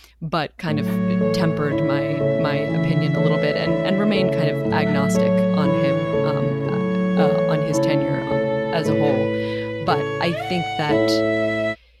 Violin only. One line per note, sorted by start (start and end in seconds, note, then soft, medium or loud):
0.67 1.73 C#5 soft
1.72 4.65 E5 soft
4.66 5.17 E5 soft
5.15 6.65 C#5 soft
6.65 7.71 C#5 soft
7.75 8.83 A4 soft
8.87 9.87 B4 soft
9.89 10.42 C#5 soft
10.41 10.93 F#5 medium
10.91 11.76 E5 soft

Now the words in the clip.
but kind of tempered my my opinion a little bit and and remained kind of agnostic on him um, uh, on his tenure as a whole, but I think that